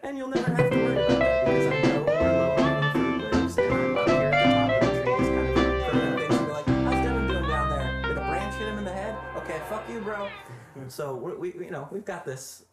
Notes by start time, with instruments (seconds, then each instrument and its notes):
0.35 snare
0.47 high tom
0.59 electric slide guitar B4, mid tom
0.71 upright bass C2, hollow-body jazz guitar C3 G3 B3 E4 G4, fiddle G4, electric slide guitar C5, open hi-hat
0.96 fiddle B4, electric slide guitar D5
1.08 hollow-body jazz guitar C3 G3 B3 E4 G4, snare, closed hi-hat
1.21 fiddle C5, electric slide guitar E5
1.33 open hi-hat
1.46 upright bass G1, hollow-body jazz guitar C3 G3 B3 E4 G4, fiddle G4, electric slide guitar B4, open hi-hat
1.71 fiddle A4, electric slide guitar C5
1.83 hollow-body jazz guitar C3 G3 B3 E4 G4, snare, closed hi-hat
2.07 fiddle C5, electric slide guitar E5, open hi-hat
2.20 upright bass F2, hollow-body jazz guitar F3 C4 E4 A4, open hi-hat
2.57 upright bass D2, hollow-body jazz guitar F3 C4 E4 A4, pedal steel guitar A4 D5, snare, closed hi-hat
2.82 pedal steel guitar A4 D5, open hi-hat
2.94 upright bass E2, hollow-body jazz guitar F3 C4 E4 A4, pedal steel guitar A4 D5, open hi-hat
3.19 pedal steel guitar C5
3.32 upright bass F2, hollow-body jazz guitar F3 C4 E4 A4, snare, closed hi-hat
3.57 fiddle G4, electric slide guitar B4, open hi-hat
3.69 upright bass G2, hollow-body jazz guitar C3 F3 C4 D4 G4, fiddle G4, electric slide guitar C5, open hi-hat
3.95 fiddle B4, electric slide guitar D5
4.06 upright bass G1, hollow-body jazz guitar C3 F3 C4 D4 G4, fiddle C5, electric slide guitar E5, snare, closed hi-hat
4.31 fiddle D5, electric slide guitar F5
4.44 upright bass A1, hollow-body jazz guitar C3 F3 C4 D4 G4, open hi-hat
4.68 fiddle C5, electric slide guitar E5
4.81 upright bass B1, hollow-body jazz guitar C3 F3 C4 D4 G4, fiddle G4, electric slide guitar D5, snare, closed hi-hat
5.05 fiddle G4, electric slide guitar C5, open hi-hat
5.19 upright bass C2, hollow-body jazz guitar C3 G3 B3 E4 G4, open hi-hat
5.55 hollow-body jazz guitar C3 G3 B3 E4 G4, pedal steel guitar D5, snare, closed hi-hat
5.80 open hi-hat
5.84 fiddle F#4, electric slide guitar B4
5.92 upright bass G2, hollow-body jazz guitar C3 G3 B3 E4 G4, pedal steel guitar C5, open hi-hat
6.17 pedal steel guitar D5
6.29 hollow-body jazz guitar C3 G3 B3 E4 G4, pedal steel guitar C5, snare, closed hi-hat
6.54 open hi-hat
6.67 upright bass C2, hollow-body jazz guitar C3 G3 E4 G4, kick, crash
6.91 pedal steel guitar G4, cymbal swell
7.06 pedal steel guitar A#4
7.29 pedal steel guitar C5
7.43 pedal steel guitar D#5
7.80 pedal steel guitar C5
8.04 pedal steel guitar A#4
8.17 pedal steel guitar G4
8.41 pedal steel guitar C5